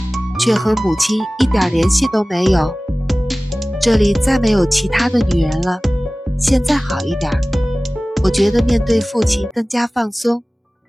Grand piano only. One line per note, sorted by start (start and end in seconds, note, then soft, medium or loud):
0.14 0.32 C#6 medium
0.35 0.54 D6 medium
0.56 0.75 C#6 medium
0.77 0.96 B5 loud
0.98 1.17 C#6 medium
1.20 1.49 A5 medium
1.51 1.81 B5 medium
1.83 2.01 C#6 medium
2.04 2.44 C#6 medium
2.46 2.65 B4 loud
2.67 2.86 C#5 medium
3.10 3.28 B4 medium
3.52 3.71 C#5 medium
3.73 3.92 D5 medium
3.95 4.13 C#5 medium
4.15 4.34 B4 loud
4.36 4.55 C#5 medium
4.58 4.87 A4 medium
4.89 5.19 B4 medium
5.21 5.39 C#5 medium
5.42 5.82 C#5 medium
5.84 6.03 B4 medium
6.05 6.24 C#5 medium
6.48 6.66 B4 medium
6.90 7.08 C#5 medium
7.11 7.30 D5 medium
7.32 7.51 C#5 medium
7.53 7.72 B4 loud
7.74 7.93 C#5 medium
7.95 8.25 A4 medium
8.27 8.57 B4 medium
8.59 8.78 C#5 medium
8.80 9.20 C#5 medium
9.22 9.41 B4 medium
9.43 9.51 C#5 medium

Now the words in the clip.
却和母亲一点联系都没有。这里再没有其他的女人了，现在好一点。我觉得面对父亲更加放松。